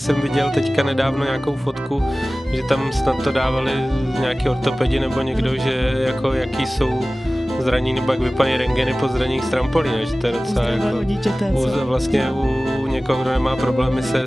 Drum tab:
SD |--------|--------|--o---o-|--o---o-|
BD |--------|--------|o---o---|o---o---|

SD |--o---o-|--o-oooo|--o---o-|--o---o-|
BD |o---o---|o---o---|o---o---|o---o---|

SD |--o---o-|-oo---o-|--o---o-|--o---o-|
BD |o---o---|o---o---|o---o---|o---o---|

SD |--o---o-|--o-o-oo|--o--oo-|
BD |o---o---|o---o---|o---o---|